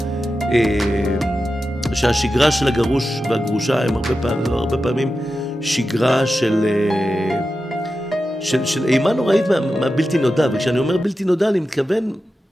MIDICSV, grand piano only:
0, 0, Header, 1, 2, 480
1, 0, Start_track
1, 0, Time_signature, 4, 2, 24, 8
1, 0, Key_signature, -4, "minor"
1, 0, Tempo, 810811
1, 6529, End_track
2, 0, Start_track
2, 0, Title_t, "Grand piano"
2, 0, Program_c, 0, 0
2, 243, Note_on_c, 0, 77, 86
2, 697, Note_off_c, 0, 77, 0
2, 723, Note_on_c, 0, 77, 109
2, 1206, Note_on_c, 0, 80, 100
2, 1215, Note_off_c, 0, 77, 0
2, 1426, Note_off_c, 0, 80, 0
2, 1447, Note_on_c, 0, 79, 98
2, 1899, Note_off_c, 0, 79, 0
2, 1923, Note_on_c, 0, 77, 90
2, 3338, Note_off_c, 0, 77, 0
2, 3607, Note_on_c, 0, 72, 112
2, 4059, Note_off_c, 0, 72, 0
2, 4086, Note_on_c, 0, 80, 99
2, 4321, Note_on_c, 0, 77, 105
2, 4329, Note_off_c, 0, 80, 0
2, 4555, Note_off_c, 0, 77, 0
2, 4564, Note_on_c, 0, 77, 91
2, 4785, Note_off_c, 0, 77, 0
2, 4804, Note_on_c, 0, 75, 98
2, 5274, Note_off_c, 0, 75, 0
2, 5283, Note_on_c, 0, 75, 96
2, 5504, Note_off_c, 0, 75, 0
2, 5523, Note_on_c, 0, 73, 108
2, 6003, Note_on_c, 0, 72, 80
2, 6016, Note_off_c, 0, 73, 0
2, 6225, Note_off_c, 0, 72, 0
2, 6241, Note_on_c, 0, 75, 83
2, 6529, Note_off_c, 0, 75, 0
2, 6529, End_track
0, 0, End_of_file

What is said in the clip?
אה, שהשגרה של הגרוש והגרושה הם הרבה פעמים, זו הרבה פעמים שגרה של, אה, של, של אימה נוראית מה, מהבלתי נודע, וכשאני אומר בלתי נודע אני מתכוון